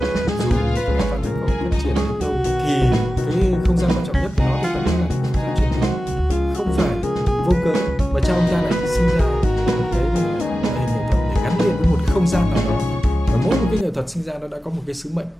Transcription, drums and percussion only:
0.03 snare soft
0.03 muted conga soft
0.14 snare medium
0.14 high conga medium
0.27 snare medium
0.27 high conga medium
0.27 low conga medium
0.39 snare medium
0.51 kick loud
0.51 closed hi-hat medium
0.51 muted conga soft
0.75 closed hi-hat medium
0.88 high conga soft
1.00 snare loud
1.00 closed hi-hat medium
1.00 high conga medium
1.23 closed hi-hat medium
1.36 low conga medium
1.48 kick medium
1.48 closed hi-hat medium
1.48 muted conga soft
1.48 high conga medium
1.71 kick medium
1.71 closed hi-hat medium
1.71 muted conga soft
1.71 high conga medium
1.96 snare loud
1.96 closed hi-hat medium
2.09 high conga medium
2.21 closed hi-hat medium
2.21 muted conga soft
2.21 high conga medium
2.21 low conga medium
2.44 closed hi-hat medium
2.69 closed hi-hat medium
2.81 high conga medium
2.93 snare loud
2.93 closed hi-hat medium
2.93 high conga medium
3.17 closed hi-hat medium
3.30 snare soft
3.30 low conga medium
3.41 kick medium
3.41 closed hi-hat medium
3.41 muted conga soft
3.41 high conga medium
3.65 kick medium
3.65 closed hi-hat medium
3.65 muted conga soft
3.65 high conga medium
3.78 snare soft
3.89 snare loud
3.89 closed hi-hat medium
3.89 muted conga soft
4.03 high conga medium
4.14 kick medium
4.14 open hi-hat medium
4.14 muted conga soft
4.14 high conga medium
4.14 low conga medium
4.38 kick loud
4.38 closed hi-hat medium
4.38 muted conga soft
4.63 closed hi-hat medium
4.63 muted conga soft
4.76 high conga medium
4.87 snare loud
4.87 closed hi-hat medium
4.87 high conga medium
5.10 closed hi-hat medium
5.10 muted conga soft
5.23 snare soft
5.23 low conga medium
5.34 kick medium
5.34 closed hi-hat medium
5.34 muted conga soft
5.34 high conga medium
5.57 kick medium
5.57 closed hi-hat medium
5.57 muted conga soft
5.57 high conga medium
5.71 snare soft
5.82 snare loud
5.82 closed hi-hat medium
5.82 muted conga soft
5.95 high conga medium
6.07 closed hi-hat medium
6.07 muted conga soft
6.07 high conga medium
6.07 low conga medium
6.30 closed hi-hat medium
6.30 muted conga soft
6.54 closed hi-hat medium
6.68 high conga medium
6.79 snare loud
6.79 closed hi-hat medium
6.79 muted conga soft
6.79 high conga medium
7.03 closed hi-hat medium
7.03 muted conga soft
7.15 snare soft
7.15 low conga medium
7.26 kick medium
7.26 closed hi-hat medium
7.26 high conga medium
7.50 kick medium
7.50 closed hi-hat medium
7.50 high conga medium
7.75 snare loud
7.75 closed hi-hat medium
7.87 high conga medium
7.99 kick medium
7.99 closed hi-hat medium
7.99 muted conga soft
7.99 high conga medium
7.99 low conga medium
8.23 kick loud
8.23 crash loud
8.23 muted conga soft
8.47 closed hi-hat medium
8.47 muted conga soft
8.59 high conga medium
8.71 snare loud
8.71 closed hi-hat medium
8.71 muted conga soft
8.71 high conga medium
8.95 closed hi-hat medium
9.07 snare soft
9.07 low conga medium
9.19 kick medium
9.19 closed hi-hat medium
9.19 high conga medium
9.43 kick medium
9.43 closed hi-hat medium
9.43 high conga medium
9.56 snare soft
9.68 snare loud
9.68 closed hi-hat medium
9.80 high conga medium
9.92 closed hi-hat medium
9.92 muted conga soft
9.92 high conga medium
9.92 low conga medium
10.16 closed hi-hat loud
10.16 muted conga soft
10.40 closed hi-hat medium
10.52 high conga medium
10.64 snare loud
10.64 closed hi-hat medium
10.64 high conga medium
10.87 closed hi-hat medium
10.87 muted conga soft
11.00 low conga medium
11.11 kick medium
11.11 closed hi-hat medium
11.11 muted conga soft
11.11 high conga medium
11.35 kick medium
11.35 closed hi-hat medium
11.35 high conga medium
11.48 snare soft
11.59 snare loud
11.59 closed hi-hat medium
11.59 muted conga soft
11.72 high conga medium
11.84 kick medium
11.84 open hi-hat soft
11.84 muted conga soft
11.84 high conga medium
11.84 low conga medium
12.07 kick loud
12.07 closed hi-hat medium
12.32 closed hi-hat medium
12.44 high conga medium
12.56 snare loud
12.56 closed hi-hat medium
12.56 high conga medium
12.79 closed hi-hat medium
12.79 muted conga soft
12.91 low conga medium
13.03 kick medium
13.03 closed hi-hat medium
13.03 muted conga soft
13.03 high conga medium
13.27 kick medium
13.27 closed hi-hat medium
13.27 high conga medium
13.40 snare soft
13.52 snare loud
13.52 closed hi-hat medium
13.52 muted conga soft
13.64 high conga medium
13.76 closed hi-hat medium
13.76 muted conga soft
13.76 high conga medium
13.76 low conga medium

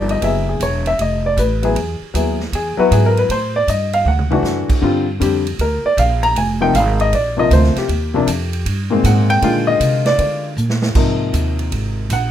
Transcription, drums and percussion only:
0.09 ride soft
0.22 kick soft
0.22 ride medium
0.60 kick soft
0.60 hi-hat pedal medium
0.60 ride medium
0.86 ride soft
0.99 kick soft
0.99 ride medium
1.37 kick soft
1.37 hi-hat pedal medium
1.37 ride medium
1.63 ride soft
1.76 kick soft
1.76 ride medium
2.14 kick soft
2.14 hi-hat pedal medium
2.14 ride medium
2.40 snare soft
2.53 kick soft
2.53 ride medium
2.91 kick soft
2.91 hi-hat pedal medium
2.91 ride medium
3.17 ride soft
3.29 kick soft
3.29 ride medium
3.68 kick soft
3.68 hi-hat pedal medium
3.68 ride medium
3.93 ride soft
4.06 mid tom medium
4.19 mid tom medium
4.31 mid tom medium
4.44 snare medium
4.44 hi-hat pedal medium
4.70 kick medium
4.70 crash medium
4.83 kick soft
5.21 kick soft
5.21 hi-hat pedal medium
5.21 ride medium
5.47 ride medium
5.59 kick soft
5.59 ride medium
5.97 kick soft
5.97 hi-hat pedal medium
5.97 ride medium
6.23 ride medium
6.36 kick soft
6.36 ride medium
6.74 kick soft
6.74 hi-hat pedal medium
6.74 ride medium
7.00 ride soft
7.13 kick soft
7.13 ride medium
7.51 kick soft
7.51 hi-hat pedal medium
7.51 ride medium
7.63 snare soft
7.76 snare soft
7.76 ride soft
7.89 kick soft
7.89 ride medium
8.27 kick soft
8.27 hi-hat pedal medium
8.27 ride medium
8.53 ride medium
8.66 kick soft
8.66 ride medium
9.04 kick soft
9.04 hi-hat pedal medium
9.04 ride medium
9.30 ride soft
9.42 kick soft
9.42 ride medium
9.80 kick soft
9.80 hi-hat pedal medium
9.80 ride medium
10.05 snare medium
10.05 ride medium
10.19 kick soft
10.19 ride medium
10.57 hi-hat pedal medium
10.70 snare medium
10.82 snare medium
10.95 kick medium
10.95 crash medium
11.33 kick soft
11.33 hi-hat pedal medium
11.33 ride medium
11.59 ride soft
11.72 kick soft
11.72 ride medium
12.10 kick soft
12.10 hi-hat pedal medium
12.10 ride medium

